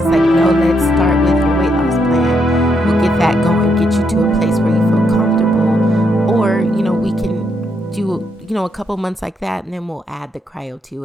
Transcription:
0.04 C2 C3 G3 E4 G4
0.81 D4
1.83 B3
2.08 E2 B2 G#3 B4
2.84 G#3
4.11 A2 E3 G3 A3 C4 B4

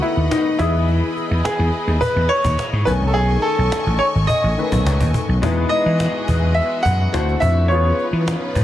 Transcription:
Already playing: D#3 A3 B3 F#4 D#5 F#5 B5
0.02 E4, cajon slap
0.17 D#2
0.31 D#4, cajon slap
0.58 E2 E3 B3 E4 G#4 D#5, cajon bass, cajon slap
0.88 cajon slap
1.16 cajon slap
1.31 E2
1.45 G#4, cajon slap
1.59 E2
1.87 D#2, cajon slap
2.01 B4, cajon bass, cajon slap
2.16 E2
2.29 C#5, cajon slap
2.44 D#2, cajon bass
2.59 cajon slap
2.73 G#2
2.85 B1 D#3 A3 C#4 A4 B4 G#5 C#6, cajon bass, cajon slap
3.02 C2
3.07 A4
3.14 B1 G#4, cajon slap
3.42 A4, cajon slap
3.58 B1
3.72 cajon slap
3.86 A1
3.99 C#5, cajon slap
4.15 G#1, cajon slap
4.27 D#5, cajon bass, cajon slap
4.44 A1
4.57 D#3 A3 C#4 B4, cajon slap
4.72 B1, cajon bass
4.86 C#2, cajon slap
5.01 D#2, cajon bass
5.14 cajon bass, cajon slap
5.29 B1, cajon slap
5.42 E2 E3 G#3 B3 D#4 E4 F#4 G#4 B4 D#5, cajon bass
5.69 D#5, cajon slap
5.86 E3
6.00 cajon slap
6.28 E2, cajon bass
6.54 E5, cajon slap
6.83 F#2 F#5, cajon bass
7.13 D2 D3 A3 C4 D4 E4 F#4 C5, cajon slap
7.28 cajon slap
7.40 F2 E5, cajon bass
7.68 E2 F3 B3 C#4 D#4 F4 G#4 B4 C#5, cajon slap
7.99 cajon slap
8.13 E3
8.28 cajon slap
8.55 G#2, cajon bass

